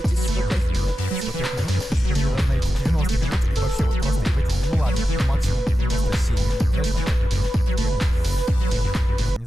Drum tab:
CC |----------------|x---------------|----------------|----------------|
HH |-xo---o-o-o---o-|--o---o---o---o-|-xo---o-o-o---o-|--o---o---o---o-|
TB |x-x-x-x---x-xxxx|x-x-x-x-x-x-x-x-|x-x-x-x---x-x-x-|x-x-x-x-x-x-x-x-|
CP |----x-------x---|----x-------x---|----x-------x---|----x-------x---|
SD |----o--o----oooo|----o--o---oo--o|----o--o----o---|----o--o---oo--o|
BD |o---o-----------|o---o---o---o---|o---o---o---o---|o---o---o---o---|

CC |----------------|
HH |-xo---o-o-o---o-|
TB |x-x-x-x---x-x-x-|
CP |----x-------x---|
SD |----o--o----o---|
BD |o---o---o---o---|